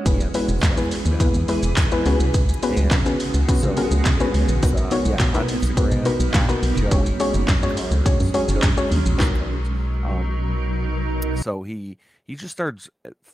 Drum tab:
HH |x-o-x-o-x-o-x-o-|x-o-x-o-x-o-x-o-|x-o-x-o-x-o-x-o-|x-o-x-o-x-o-x-o-|
SH |xxxxxxxxxxxxxxxx|xxxxxxxxxxxxxxxx|xxxxxxxxxxxxxxxx|xxxxxxxxxxxxxxxx|
CP |----x-------x---|----x-------x---|----x-------x---|----x-------x---|
SD |----o-------o---|----o-------o---|----o-------o---|----o-------o---|
BD |o---o---o---o---|o---o---o---o---|o---o---o---o---|o---o---o---o---|

HH |----------------|
SH |----------------|
CP |x---------------|
SD |o---------------|
BD |o---------------|